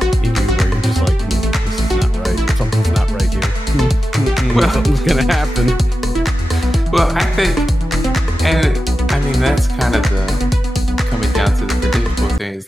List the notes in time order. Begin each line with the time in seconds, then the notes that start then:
0.01 A1 F#4, cross-stick, closed hi-hat
0.13 C4, kick, closed hi-hat
0.25 C4, closed hi-hat
0.36 A1 C4, clap, open hi-hat
0.48 A1 F#4, closed hi-hat
0.60 C4, kick, clap, closed hi-hat
0.72 A2, cross-stick, closed hi-hat
0.84 A2 C4, open hi-hat
0.96 E2 C4, closed hi-hat
1.07 G4, kick, closed hi-hat
1.19 A3, closed hi-hat
1.31 A1 A3, open hi-hat
1.43 A1 A3, closed hi-hat
1.54 A4, kick, clap, closed hi-hat
1.67 A3, closed hi-hat
1.78 A1 A3, open hi-hat
1.90 A1 F#4, closed hi-hat
2.02 A3, kick, closed hi-hat
2.14 A3, closed hi-hat
2.25 A1 A3, cross-stick, open hi-hat
2.37 A1 E4, closed hi-hat
2.49 A3, kick, clap, closed hi-hat
2.61 A2, closed hi-hat
2.73 A2 A3, cross-stick, open hi-hat
2.85 E2 A3, closed hi-hat
2.96 A4, kick, closed hi-hat
3.08 A3, closed hi-hat
3.20 A1 A3, kick, open hi-hat
3.32 A1 A3, closed hi-hat
3.43 B4, kick, clap, closed hi-hat
3.55 A3, closed hi-hat
3.67 A1 A3, open hi-hat
3.79 A1 A4, cross-stick, closed hi-hat
3.91 A3, kick, closed hi-hat
4.03 A3, closed hi-hat
4.14 A2 A3, clap, open hi-hat
4.26 A1 G4, closed hi-hat
4.38 A3, kick, clap, closed hi-hat
4.50 A2, cross-stick, closed hi-hat
4.61 A1 A3, open hi-hat
4.74 A1 A3, closed hi-hat
4.85 G4, kick, closed hi-hat
4.97 B3, closed hi-hat
5.09 E1 B3, open hi-hat
5.21 E1 B3, closed hi-hat
5.32 A4, kick, clap, closed hi-hat
5.44 B3, closed hi-hat
5.56 E1 B3, open hi-hat
5.68 E1 F#4, closed hi-hat
5.79 B3, kick, closed hi-hat
5.92 B3, closed hi-hat
6.03 E1 B3, cross-stick, open hi-hat
6.15 E1 E4, closed hi-hat
6.27 B3, kick, clap, closed hi-hat
6.39 E2, closed hi-hat
6.50 E2 B3, cross-stick, open hi-hat
6.63 B1 B3, closed hi-hat
6.74 E4, kick, closed hi-hat
6.86 E3, closed hi-hat
6.98 E1 E3, kick, open hi-hat
7.10 E1 E3, closed hi-hat
7.21 F#4, kick, clap, closed hi-hat
7.33 E3, closed hi-hat
7.45 E1 E3, open hi-hat
7.57 E1 D4, cross-stick, closed hi-hat
7.68 E3, kick, closed hi-hat
7.81 E3, closed hi-hat
7.92 E1 E3, clap, open hi-hat
8.04 E1 C4, closed hi-hat
8.16 kick, clap, closed hi-hat
8.28 E2, cross-stick, closed hi-hat
8.39 E2 E3, open hi-hat
8.52 B1 E3, closed hi-hat
8.63 F#4, kick, closed hi-hat
8.75 B3, closed hi-hat
8.87 B1 B3, open hi-hat
8.99 B1 B3, closed hi-hat
9.10 F#4, kick, clap, closed hi-hat
9.22 B3, closed hi-hat
9.34 B1 B3, open hi-hat
9.46 B1 E4, closed hi-hat
9.58 B3, kick, closed hi-hat
9.70 B3, closed hi-hat
9.81 B1 B3, cross-stick, open hi-hat
9.93 B1 D4, closed hi-hat
10.05 B3, kick, clap, closed hi-hat
10.17 F#1, closed hi-hat
10.28 F#1 B3, cross-stick, open hi-hat
10.41 F#1 B3, closed hi-hat
10.52 B4, kick, closed hi-hat
10.64 B3, closed hi-hat
10.76 B1 B3, kick, open hi-hat
10.88 B1 B3, closed hi-hat
10.99 B4, kick, clap, closed hi-hat
11.11 B3, closed hi-hat
11.23 B1 B3, open hi-hat
11.35 B1 A4, cross-stick, closed hi-hat
11.47 B3, kick, closed hi-hat
11.59 B3, closed hi-hat
11.70 B1 B3, clap, open hi-hat
11.82 B1 B4, closed hi-hat
11.94 B3, kick, clap, closed hi-hat
12.06 B1, cross-stick, closed hi-hat
12.17 B1 B3, open hi-hat
12.30 B1 B3, closed hi-hat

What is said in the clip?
in you where you're just like, hmm, this is not right. Something's not right here. Hmm, Well- something's gonna happen. Well, I think, and I mean that's kind of the coming down to the predictable things.